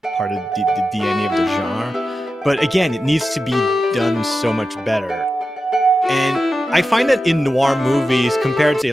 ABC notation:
X:1
M:2/4
L:1/16
Q:1/4=95
K:Dmix
V:1 name="Charango"
[Adf]2 [Adf] [df] [Adf]2 [Adf] [df] | [EGBeg]2 [EBeg] [EBg] [EGBeg]2 [EBeg] [EBg] | [EAcea]2 [EAea] [EAa] [EAcea]2 [EAea] [EAa] | [GBdgb]2 [Bdgb] [Bdb] [GBdgb]2 [Bdgb] [Bdb] |
[Adf]2 [Adf] [df] [Adf]2 [Adf] [df] | [EGBeg]2 [EBeg] [EBg] [EGBeg]2 [EBeg] [EBg] | [EAcea]2 [Ecea] [Eca] [EAcea]2 [Ecea] [Eca] |]
V:2 name="Viola"
z6 F2 | E D B,4 z2 | z6 G2- | G E D4 z2 |
z6 F2 | E D B,4 z2 | C D E G A G A A |]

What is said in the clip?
part of the, the DNA of the genre. But again, it needs to be done so much better. And I find that in noir movies, compared to